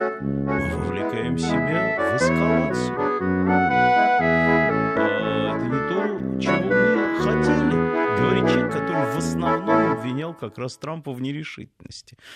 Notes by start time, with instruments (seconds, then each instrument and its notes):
Already playing: clarinet A4
0.21 tuba C#2
0.46 accordion A3 C#4 F#4
0.51 clarinet C#5
0.70 tuba E1, trumpet B3, clarinet G#4
0.97 accordion G#3 B3 E4
1.21 tuba E2
1.42 trumpet A4, clarinet F#5
1.46 accordion G#3 B3 E4, trumpet G#4, clarinet E5
1.69 tuba A1, trumpet A4
1.73 clarinet E5
1.96 accordion A3 C#4 E4, trumpet F#4, clarinet D5
2.20 tuba E2, trumpet E4, clarinet C#5
2.46 accordion A3 C#4 E4
2.70 tuba B1, trumpet B3, clarinet F#4
2.96 accordion F#3 B3 D4, trumpet B3, clarinet G#4
3.19 tuba F#2, trumpet B3, clarinet F#4
3.44 accordion F#3 B3 D4, trumpet A4
3.49 clarinet F#5
3.69 tuba B1, trumpet B4, clarinet F#5
3.95 accordion G#3 B3 E4
4.19 tuba E2, trumpet G#4, clarinet E5
4.45 accordion G#3 B3 E4
4.69 tuba A1, trumpet C#4, clarinet A4
4.95 accordion A3 C#4 E4, trumpet D4, clarinet B4
5.19 tuba A1, trumpet C#4, clarinet A4
5.45 trumpet G#3, accordion A3 C#4 E4, clarinet E4
5.69 tuba D2, trumpet D4, clarinet A4
5.94 accordion A3 D4 F#4
6.18 tuba C2
6.44 accordion A3 D4 F#4, trumpet E4
6.49 clarinet C#5
6.69 tuba B1, trumpet D4, clarinet B4
6.94 accordion B3 D4 F#4, clarinet E4
6.98 trumpet G#3
7.18 tuba D#2, trumpet B3, clarinet F#4
7.43 trumpet F#3, accordion B3 D4 F#4
7.49 clarinet D4
7.68 tuba E2, trumpet B3, clarinet G#4
7.92 accordion B3 E4 G#4
8.17 tuba B1
8.41 accordion B3 E4 G#4, trumpet D4
8.46 clarinet B4
8.67 tuba A1, trumpet C#4, clarinet A4
8.92 accordion C#4 E4 A4
9.17 tuba E2
9.43 accordion C#4 E4 A4
9.67 tuba A1, accordion C#4 E4 A4, trumpet C#4, clarinet A4